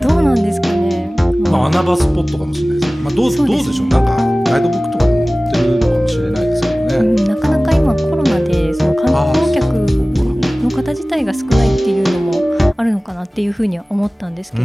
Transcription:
0.09 F2 G4 F5, kick, closed hi-hat
0.36 closed hi-hat
0.63 F4, snare, closed hi-hat
0.91 D#4, closed hi-hat
1.18 F2 F4, kick, closed hi-hat
1.45 F2 D#4, closed hi-hat
1.72 F4, snare, closed hi-hat
2.00 D2 D#4, kick, closed hi-hat
2.28 closed hi-hat
2.55 F4, closed hi-hat
2.82 D#4, snare, closed hi-hat
3.08 C2 F4, closed hi-hat
3.36 D4, closed hi-hat
3.63 C4, closed hi-hat
3.91 A#1 G4 G5, kick, closed hi-hat
4.18 A#2, closed hi-hat
4.46 F4 F5, snare, closed hi-hat
4.73 D#4, closed hi-hat
5.00 A#1 F4 D#5, kick, closed hi-hat
5.27 D#4 F5, closed hi-hat
5.54 F4 D5, snare, closed hi-hat
5.81 A#1 D#4 C5 D5, kick, closed hi-hat
6.08 C5, closed hi-hat
6.12 A#4
6.35 F4 D#5, closed hi-hat
6.62 D#4 D#5, snare, closed hi-hat
6.90 F4 C5, closed hi-hat
7.17 D#4 D5, closed hi-hat
7.44 D2 C4 D#5, closed hi-hat
7.71 D#2 G4 D5, kick, closed hi-hat
7.98 closed hi-hat
8.25 F4 D5, snare, closed hi-hat
8.30 C5
8.45 C5
8.50 D#4 A#4, kick, closed hi-hat
8.78 D#2 F4 D#5, closed hi-hat
9.06 D#2 D#4, closed hi-hat
9.34 F4, snare, closed hi-hat
9.61 C2 D#4, closed hi-hat
9.88 kick, closed hi-hat
10.15 F4, kick, closed hi-hat
10.43 D#4, snare, closed hi-hat
10.70 A#1 G4, closed hi-hat
10.97 D#4
11.23 C4
11.49 C2 A#3 C4 D#4 G4, kick, closed hi-hat, crash
11.78 closed hi-hat
12.05 F4, snare, closed hi-hat
12.32 D#4 D5, closed hi-hat
12.59 G2 F4 D#5, kick, closed hi-hat

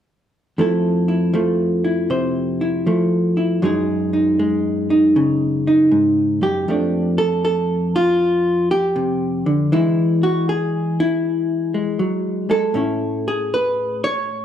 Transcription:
0.58 F2 F3 A3 E4 A4
1.08 E4
1.34 F3 A3
1.84 E4
2.10 C3 C5
2.61 E4
2.87 F3 A3
3.37 E4
3.62 F#2 F#3 G#3 D#4 G#4
4.13 D#4
4.39 G#3
4.90 D#4
5.16 C#3
5.67 D#4
5.92 G#2
6.42 F#2 G4
6.68 F2 F3 A3 D4
7.18 A4
7.45 A4
7.96 F4
8.71 G4
8.96 C3
9.46 D3
9.72 E3 G#3 E4
10.23 F#4
10.49 G#4
11.00 E4
11.74 G#3
11.99 F#3
12.50 G#3 A4
12.74 A2 A3 C#4 E4
13.28 G#4
13.54 B4
14.04 C#5

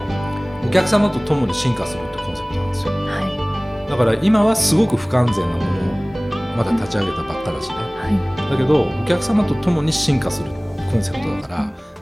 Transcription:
Already playing: D3 A3 D4 A4 B4
0.08 G1 G3 B3 D4 G4 A4
0.62 G1 B4
0.77 G3 B3 D4 A4
1.12 B3 D4 A4
1.50 B4
1.81 B3 D4 A4 D5
2.18 B4
2.50 F#1 B3 D4 A4
2.85 G1 D3 G3 A3 D4 A4 B4 D5
3.22 D5
3.38 G1 A4
3.53 G3 A3 D4 G4 A4
3.87 G1 A3 D4 A4 B4
4.41 A4
4.57 G1 A3 D4 A4
4.76 G4
4.92 F#1
5.26 F#1 A3 D4 A4 C5
5.60 G1 E3 G3 C4 E4 G4
5.73 B4
6.14 G1 B4
6.30 G3 C4 E4 G4 A4
6.64 C4 E4 G4
7.01 G4
7.34 C4 E4 G4 C5
7.46 F#4
7.70 A4
8.02 F#1 C4 E4 G4
8.37 G1 D3 G3 A3 D4 G4 A4
8.74 G4
8.91 G1 G4
9.06 G3 A3 D4 G4 B4
9.40 G1 A3 D4 G4 A4
9.94 G4
10.09 G1 D4 G4
10.13 A3
10.29 A4
10.45 F#1
10.78 F#1 A3 D4 G4
11.13 G1 G3 B3 D4 F#4 G4

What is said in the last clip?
お客様と共に進化するってコンセプトなんですよ。はい、だから今はすごく不完全なものまだ立ち上げたばっかだしね、うんはい、だけどお客様と共に進化するコンセプトだから、うん。